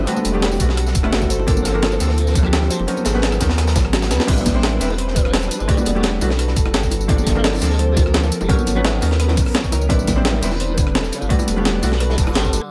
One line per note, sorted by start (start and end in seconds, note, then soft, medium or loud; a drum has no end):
0.00 1.27 G3 medium
0.00 1.28 D4 medium
0.06 0.31 D3 medium
0.06 0.32 G3 medium
0.06 0.32 A3 medium
0.06 0.32 B3 medium
0.06 1.29 F#4 medium
0.06 0.32 F#4 loud
0.06 2.85 A4 medium
0.06 0.23 A4 medium
0.06 closed hi-hat medium
0.16 tambourine soft
0.16 high conga medium
0.25 0.59 E1 loud
0.25 0.41 G4 medium
0.25 closed hi-hat medium
0.25 tambourine medium
0.33 0.57 D3 loud
0.33 0.58 G3 medium
0.33 0.58 A3 medium
0.33 0.58 B3 medium
0.33 0.58 G4 loud
0.42 0.59 G4 medium
0.42 snare loud
0.42 closed hi-hat medium
0.52 tambourine soft
0.52 high bongo medium
0.59 0.94 B1 medium
0.59 0.67 D3 medium
0.59 0.67 G3 medium
0.59 0.67 A3 medium
0.59 0.67 B3 medium
0.59 0.68 F#4 loud
0.59 kick medium
0.59 closed hi-hat medium
0.59 tambourine medium
0.69 snare soft
0.77 cross-stick soft
0.77 closed hi-hat medium
0.87 snare medium
0.87 tambourine soft
0.95 1.11 E1 medium
0.95 kick loud
0.95 closed hi-hat medium
0.95 tambourine medium
1.03 1.29 D3 medium
1.03 1.29 G3 medium
1.03 1.29 A3 medium
1.03 1.29 B3 medium
1.03 1.30 E4 loud
1.03 cross-stick soft
1.13 1.46 G1 loud
1.13 1.28 F#4 loud
1.13 snare loud
1.13 closed hi-hat medium
1.22 kick medium
1.22 snare soft
1.22 tambourine soft
1.22 high bongo medium
1.30 2.86 F3 medium
1.30 2.86 A#3 medium
1.30 2.86 C4 medium
1.30 1.40 C5 loud
1.30 closed hi-hat medium
1.30 tambourine medium
1.39 high bongo medium
1.47 1.64 G1 loud
1.47 1.72 F3 medium
1.47 1.72 A#3 medium
1.47 1.72 C4 medium
1.47 1.72 D4 medium
1.47 1.73 A4 medium
1.47 1.64 A#4 medium
1.47 kick loud
1.47 closed hi-hat medium
1.47 closed hi-hat loud
1.57 tambourine soft
1.57 high conga medium
1.65 1.99 G1 loud
1.65 1.81 A4 medium
1.65 snare medium
1.65 closed hi-hat medium
1.65 tambourine medium
1.73 1.98 F3 loud
1.73 1.98 A#3 medium
1.73 1.98 C4 medium
1.73 1.98 D4 loud
1.73 1.99 A#4 loud
1.82 1.99 A4 medium
1.82 snare loud
1.82 closed hi-hat medium
1.92 tambourine soft
1.92 high bongo medium
1.99 2.69 D2 medium
1.99 2.07 F3 medium
1.99 2.07 A#3 medium
1.99 2.07 C4 medium
1.99 2.08 D4 medium
1.99 2.08 A4 loud
1.99 snare medium
1.99 closed hi-hat loud
1.99 open hi-hat medium
1.99 tambourine medium
2.09 snare soft
2.18 closed hi-hat medium
2.27 snare soft
2.27 tambourine soft
2.35 kick loud
2.35 closed hi-hat medium
2.35 tambourine medium
2.43 2.85 F3 medium
2.43 2.85 A#3 medium
2.43 2.86 C4 medium
2.43 2.86 D4 medium
2.43 2.87 G4 loud
2.43 cross-stick soft
2.53 2.69 G4 loud
2.53 snare loud
2.53 closed hi-hat medium
2.62 snare medium
2.62 high bongo medium
2.70 2.80 C5 loud
2.70 closed hi-hat medium
2.70 closed hi-hat loud
2.70 tambourine medium
2.79 2.87 F1 medium
2.79 high bongo medium
2.87 3.12 F#3 medium
2.87 4.27 F#3 medium
2.87 3.12 B3 medium
2.87 4.27 B3 medium
2.87 3.12 C#4 medium
2.87 4.27 C#4 medium
2.87 3.13 D#4 medium
2.87 3.04 A#4 medium
2.87 4.27 A#4 medium
2.87 3.13 A#4 medium
2.87 closed hi-hat medium
2.97 tambourine soft
2.97 high conga medium
3.05 3.39 G#1 loud
3.05 3.21 G#4 medium
3.05 snare loud
3.05 closed hi-hat medium
3.05 closed hi-hat loud
3.05 tambourine medium
3.05 high conga medium
3.14 3.38 F#3 loud
3.14 3.38 B3 medium
3.14 3.39 C#4 medium
3.14 3.39 D#4 medium
3.14 3.39 B4 loud
3.14 snare soft
3.22 3.40 G#4 medium
3.22 snare loud
3.22 closed hi-hat medium
3.32 cross-stick medium
3.32 tambourine soft
3.32 high bongo soft
3.40 3.77 D#2 medium
3.40 3.47 F#3 loud
3.40 3.47 B3 medium
3.40 3.48 C#4 medium
3.40 3.48 D#4 medium
3.40 3.48 A#4 loud
3.40 kick medium
3.40 snare loud
3.40 closed hi-hat medium
3.40 closed hi-hat loud
3.40 tambourine medium
3.49 snare medium
3.49 snare soft
3.49 closed hi-hat medium
3.58 cross-stick soft
3.58 snare medium
3.58 closed hi-hat medium
3.67 snare loud
3.67 closed hi-hat medium
3.67 tambourine soft
3.75 4.12 G#1 loud
3.75 kick loud
3.75 snare loud
3.75 closed hi-hat medium
3.75 tambourine medium
3.75 high bongo medium
3.85 cross-stick soft
3.93 4.09 F#4 loud
3.93 snare loud
3.93 closed hi-hat medium
4.02 snare loud
4.02 snare medium
4.02 closed hi-hat medium
4.02 tambourine soft
4.02 high bongo medium
4.11 4.19 D#2 medium
4.11 4.21 B4 loud
4.11 snare medium
4.11 closed hi-hat loud
4.11 tambourine medium
4.20 snare medium
4.20 closed hi-hat medium
4.20 high bongo medium
4.27 4.44 A1 medium
4.27 4.52 G3 medium
4.27 6.89 G3 medium
4.27 4.53 C4 medium
4.27 5.67 C4 medium
4.27 4.53 D4 medium
4.27 6.89 D4 medium
4.27 4.53 E4 medium
4.27 5.67 B4 medium
4.27 4.53 B4 medium
4.27 4.45 D5 medium
4.27 kick loud
4.27 closed hi-hat medium
4.27 crash loud
4.27 high bongo medium
4.37 tambourine soft
4.37 high conga medium
4.46 4.80 A1 loud
4.46 kick medium
4.46 snare medium
4.46 closed hi-hat loud
4.46 closed hi-hat medium
4.46 tambourine medium
4.46 high bongo medium
4.46 high conga medium
4.54 4.79 G3 loud
4.54 4.79 C4 medium
4.54 4.79 D4 medium
4.54 4.79 E4 medium
4.54 4.79 C5 loud
4.63 snare loud
4.63 closed hi-hat medium
4.73 high bongo medium
4.80 5.50 E1 medium
4.80 4.88 G3 medium
4.80 4.88 C4 medium
4.80 4.88 D4 medium
4.80 4.88 E4 medium
4.80 4.89 B4 loud
4.80 snare medium
4.80 closed hi-hat medium
4.80 open hi-hat medium
4.80 tambourine medium
4.90 high bongo medium
4.98 5.14 C5 medium
4.98 closed hi-hat medium
5.08 snare soft
5.16 5.33 B4 medium
5.16 kick loud
5.16 closed hi-hat medium
5.16 tambourine medium
5.16 high bongo soft
5.25 cross-stick soft
5.33 5.50 A4 medium
5.33 snare loud
5.33 closed hi-hat medium
5.33 closed hi-hat loud
5.33 high bongo medium
5.43 snare medium
5.43 tambourine soft
5.51 closed hi-hat loud
5.51 closed hi-hat medium
5.51 tambourine medium
5.60 5.68 G1 medium
5.60 tambourine soft
5.60 high bongo soft
5.68 5.93 D3 medium
5.68 5.93 G3 medium
5.68 5.93 A3 medium
5.68 5.93 B3 medium
5.68 6.90 F#4 medium
5.68 5.94 F#4 loud
5.68 8.47 A4 medium
5.68 5.85 D5 medium
5.68 kick loud
5.68 closed hi-hat medium
5.77 tambourine soft
5.77 high bongo medium
5.77 high conga medium
5.85 6.20 E1 loud
5.85 closed hi-hat medium
5.85 closed hi-hat loud
5.85 tambourine medium
5.85 high conga medium
5.95 6.19 D3 loud
5.95 6.19 G3 medium
5.95 6.19 A3 medium
5.95 6.20 B3 medium
5.95 6.20 G4 loud
6.03 snare loud
6.03 closed hi-hat medium
6.03 high bongo medium
6.21 6.55 B1 medium
6.21 6.28 D3 loud
6.21 6.28 G3 medium
6.21 6.29 A3 medium
6.21 6.29 B3 medium
6.21 6.29 F#4 loud
6.21 closed hi-hat medium
6.21 open hi-hat medium
6.21 tambourine medium
6.21 high bongo medium
6.30 snare medium
6.30 snare soft
6.39 6.55 B4 medium
6.39 cross-stick soft
6.39 closed hi-hat medium
6.48 snare medium
6.48 high bongo medium
6.56 6.72 E1 medium
6.56 6.73 A4 medium
6.56 kick loud
6.56 closed hi-hat medium
6.56 tambourine medium
6.66 cross-stick soft
6.66 high bongo medium
6.74 7.08 G1 loud
6.74 6.91 G4 medium
6.74 snare loud
6.74 closed hi-hat medium
6.83 kick medium
6.83 snare medium
6.83 tambourine soft
6.91 8.48 F3 medium
6.91 8.48 A#3 medium
6.91 8.48 C4 medium
6.91 closed hi-hat medium
6.91 closed hi-hat loud
6.91 tambourine medium
6.91 high bongo medium
7.01 tambourine soft
7.08 7.25 G1 loud
7.08 7.33 F3 medium
7.08 7.33 A#3 medium
7.08 7.34 C4 medium
7.08 7.34 D4 medium
7.08 7.34 A4 medium
7.08 7.26 D5 medium
7.08 kick loud
7.08 closed hi-hat medium
7.08 high bongo medium
7.18 tambourine soft
7.18 high conga medium
7.26 7.60 G1 loud
7.26 kick medium
7.26 snare medium
7.26 closed hi-hat medium
7.26 tambourine medium
7.26 high conga medium
7.35 7.59 F3 medium
7.35 7.59 A#3 medium
7.35 7.60 C4 medium
7.35 7.60 D4 medium
7.35 7.60 A#4 loud
7.35 high bongo medium
7.44 snare loud
7.44 closed hi-hat medium
7.53 high bongo medium
7.61 8.31 D2 medium
7.61 7.68 F3 loud
7.61 7.69 A#3 medium
7.61 7.69 C4 medium
7.61 7.69 D4 medium
7.61 7.69 A4 loud
7.61 snare medium
7.61 closed hi-hat medium
7.61 open hi-hat medium
7.61 tambourine medium
7.70 snare soft
7.79 7.95 C5 medium
7.79 closed hi-hat medium
7.79 high bongo medium
7.97 8.13 A#4 medium
7.97 kick loud
7.97 closed hi-hat medium
7.97 tambourine medium
7.97 high bongo medium
8.06 cross-stick soft
8.14 8.31 A4 medium
8.14 snare loud
8.14 closed hi-hat medium
8.23 snare soft
8.23 tambourine soft
8.23 high bongo medium
8.32 closed hi-hat medium
8.32 tambourine medium
8.41 8.49 F1 medium
8.41 tambourine soft
8.41 high bongo medium
8.49 8.73 F#3 medium
8.49 9.88 F#3 medium
8.49 8.74 B3 medium
8.49 9.88 B3 medium
8.49 9.88 C#4 medium
8.49 8.74 C#4 medium
8.49 8.74 D#4 medium
8.49 9.88 A#4 medium
8.49 8.74 A#4 loud
8.49 8.66 C#5 medium
8.49 kick loud
8.49 closed hi-hat medium
8.59 tambourine soft
8.59 high conga medium
8.66 9.01 G#1 loud
8.66 closed hi-hat medium
8.66 tambourine medium
8.66 high bongo medium
8.66 high conga medium
8.75 9.00 F#3 medium
8.75 9.00 B3 medium
8.75 9.00 C#4 medium
8.75 9.00 D#4 medium
8.75 9.00 B4 loud
8.84 snare loud
8.84 closed hi-hat medium
8.84 high bongo medium
9.01 9.36 D#2 medium
9.01 9.09 F#3 medium
9.01 9.09 B3 medium
9.01 9.09 C#4 medium
9.01 9.09 D#4 medium
9.01 9.10 A#4 loud
9.01 closed hi-hat medium
9.01 open hi-hat medium
9.01 tambourine medium
9.11 snare soft
9.11 snare medium
9.11 high bongo medium
9.20 9.36 B4 medium
9.20 cross-stick soft
9.20 closed hi-hat medium
9.28 snare medium
9.28 high bongo medium
9.37 kick loud
9.37 closed hi-hat medium
9.37 tambourine medium
9.46 cross-stick soft
9.54 9.71 C#5 medium
9.54 snare loud
9.54 closed hi-hat medium
9.54 high bongo medium
9.63 kick medium
9.63 snare soft
9.63 tambourine soft
9.72 9.88 C#2 medium
9.72 9.89 A#4 medium
9.72 closed hi-hat medium
9.72 tambourine medium
9.72 high bongo medium
9.81 tambourine soft
9.89 10.06 A1 loud
9.89 10.14 G3 medium
9.89 11.29 G3 medium
9.89 10.14 C4 medium
9.89 11.29 C4 medium
9.89 10.14 D4 medium
9.89 11.29 D4 medium
9.89 10.15 E4 medium
9.89 11.29 B4 medium
9.89 10.15 B4 medium
9.89 10.06 D5 medium
9.89 kick loud
9.89 closed hi-hat loud
9.89 closed hi-hat medium
9.89 high bongo medium
9.99 tambourine soft
9.99 high conga medium
10.07 10.41 A1 loud
10.07 kick medium
10.07 snare medium
10.07 closed hi-hat medium
10.07 tambourine medium
10.07 high bongo medium
10.07 high conga medium
10.16 10.40 G3 loud
10.16 10.40 C4 medium
10.16 10.40 D4 medium
10.16 10.41 E4 medium
10.16 10.41 C5 loud
10.25 snare loud
10.25 closed hi-hat medium
10.34 high bongo medium
10.41 11.11 E1 medium
10.41 10.49 G3 medium
10.41 10.49 C4 medium
10.41 10.50 D4 medium
10.41 10.50 E4 medium
10.41 10.50 B4 loud
10.41 snare medium
10.41 closed hi-hat medium
10.41 open hi-hat medium
10.41 tambourine medium
10.51 snare soft
10.51 high bongo medium
10.60 10.76 C5 medium
10.60 closed hi-hat medium
10.78 10.94 B4 medium
10.78 kick loud
10.78 closed hi-hat medium
10.78 tambourine medium
10.78 high bongo medium
10.87 cross-stick soft
10.95 11.12 A4 medium
10.95 snare loud
10.95 closed hi-hat medium
10.95 high bongo medium
11.04 snare medium
11.04 tambourine soft
11.12 closed hi-hat medium
11.12 tambourine medium
11.21 11.29 G1 medium
11.21 tambourine soft
11.21 high bongo medium
11.29 11.54 D3 medium
11.29 11.54 G3 medium
11.29 12.52 G3 medium
11.29 11.55 A3 medium
11.29 11.55 B3 medium
11.29 12.52 D4 medium
11.29 12.52 F#4 medium
11.29 11.55 F#4 medium
11.29 12.62 A4 medium
11.29 11.47 D5 medium
11.29 kick loud
11.29 closed hi-hat medium
11.39 tambourine soft
11.39 high bongo medium
11.39 high conga medium
11.48 11.81 E1 loud
11.48 closed hi-hat medium
11.48 tambourine medium
11.48 high conga medium
11.56 11.80 D3 loud
11.56 11.81 G3 medium
11.56 11.81 A3 medium
11.56 11.81 B3 medium
11.56 11.81 G4 loud
11.65 snare loud
11.65 closed hi-hat medium
11.65 high bongo soft
11.82 12.17 B1 medium
11.82 11.90 D3 medium
11.82 11.90 G3 medium
11.82 11.90 A3 medium
11.82 11.90 B3 medium
11.82 11.90 F#4 loud
11.82 closed hi-hat medium
11.82 open hi-hat medium
11.82 tambourine medium
11.82 high bongo medium
11.92 snare soft
12.00 12.16 B4 medium
12.00 cross-stick soft
12.00 closed hi-hat medium
12.10 snare medium
12.10 high bongo medium
12.18 12.34 E1 medium
12.18 12.35 A4 medium
12.18 kick loud
12.18 closed hi-hat medium
12.18 tambourine medium
12.27 cross-stick soft
12.27 high bongo medium
12.35 12.62 G1 loud
12.35 12.52 G4 medium
12.35 snare loud
12.35 closed hi-hat medium
12.45 kick medium
12.45 snare soft
12.45 tambourine soft
12.53 12.62 F3 medium
12.53 12.62 A#3 medium
12.53 12.62 C4 medium
12.53 closed hi-hat medium
12.53 tambourine medium
12.53 high bongo soft